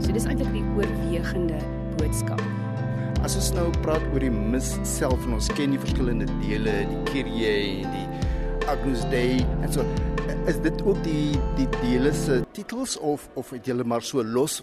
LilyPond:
<<
  \new Staff \with { instrumentName = "Steel-string acoustic guitar" } { \time 4/4 \key a \minor \tempo 4 = 77 <a, g c' e'>8 <g c' e'>4. g8 e'8 <g c' e'>8 c'8 | a,8 <g c' e'>4. g8 e'8 <g c' e'>8 d8 | d8 <c' f' a'>4. c'8 a'8 <c' f' a'>8 f'8 | d8 <c' f' a'>4. c'8 a'8 <c' f' a'>8 f'8 | }
  \new Staff \with { instrumentName = "Tine electric piano" } { \time 4/4 \key a \minor <c g a b e'>4 r2 r8 <c g a b e'>8 | <c g a b g'>4 r2 r8 <d e f a c' e'>8~ | <d e f a c' e'>4 r2 r8 <d f a c' g'>8 | <d e f a c' e'>4 r2 f''8 <d f a c' e' g''>8 | }
  \new Staff \with { instrumentName = "808-style bass" } { \clef bass \time 4/4 \key a \minor a,,2~ a,,8 a,4. | a,,8 c,16 a,,4.~ a,,16 a,,8 r8 d,,8~ | d,,2~ d,,8 d,,4 e,,16 d,,16 | d,,8 f,,16 d,,4.~ d,,16 d,,4. | }
  \new DrumStaff \with { instrumentName = "Drums" } \drummode { \time 4/4 bd4 ss4 r8 bd8 ss4 | bd8. bd16 ss4 r8 bd8 ss8 bd8 | r4 ss4 r8 bd8 ss4 | bd8. bd16 ss4 r8 bd8 ss4 | }
>>